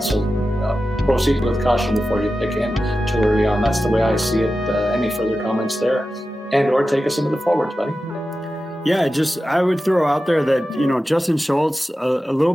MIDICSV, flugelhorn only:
0, 0, Header, 1, 2, 480
1, 0, Start_track
1, 0, Key_signature, 5, "minor"
1, 0, Tempo, 888889
1, 42, Time_signature, 6, 3, 24, 8
1, 5902, End_track
2, 0, Start_track
2, 0, Title_t, "Flugelhorn"
2, 0, Program_c, 0, 56
2, 55, Note_on_c, 0, 71, 85
2, 777, Note_on_c, 0, 75, 100
2, 785, Note_off_c, 0, 71, 0
2, 1498, Note_on_c, 0, 80, 100
2, 1506, Note_off_c, 0, 75, 0
2, 2210, Note_off_c, 0, 80, 0
2, 2218, Note_on_c, 0, 75, 121
2, 2937, Note_on_c, 0, 73, 85
2, 2945, Note_off_c, 0, 75, 0
2, 3323, Note_off_c, 0, 73, 0
2, 3415, Note_on_c, 0, 73, 73
2, 3632, Note_off_c, 0, 73, 0
2, 3656, Note_on_c, 0, 71, 80
2, 4373, Note_on_c, 0, 68, 70
2, 4381, Note_off_c, 0, 71, 0
2, 4942, Note_off_c, 0, 68, 0
2, 5092, Note_on_c, 0, 74, 81
2, 5809, Note_on_c, 0, 73, 76
2, 5817, Note_off_c, 0, 74, 0
2, 5902, Note_off_c, 0, 73, 0
2, 5902, End_track
0, 0, End_of_file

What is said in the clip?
So uh, proceed with caution before you pick him too early on. That's the way I see it. Uh, any further comments there, and or take us into the forwards, buddy. Yeah, just I would throw out there that you know Justin Schultz a, a, little